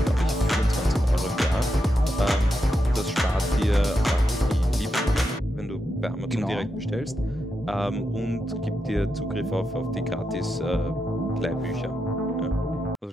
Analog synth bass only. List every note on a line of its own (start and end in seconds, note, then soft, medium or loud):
0.18 0.25 A1 loud
0.40 0.47 A1 medium
0.63 0.69 A1 medium
0.85 0.92 A1 loud
1.07 1.14 A1 loud
1.52 1.58 C2 loud
1.74 1.80 A1 loud
1.96 2.03 A1 loud
2.18 2.25 A1 medium
2.40 2.47 A1 medium
2.62 2.69 A1 medium
2.85 2.91 A1 loud
3.29 3.36 C2 loud
3.51 3.58 A1 loud
3.74 3.80 A1 loud
3.96 4.03 A1 medium
4.18 4.25 A1 medium
4.40 4.47 A1 loud
4.73 4.81 A1 medium
5.07 5.14 A1 loud
5.17 5.25 C2 loud
5.40 7.15 A1 medium
7.18 8.93 A1 medium
8.95 10.71 A1 medium
10.73 12.49 A1 medium
12.51 12.95 A1 medium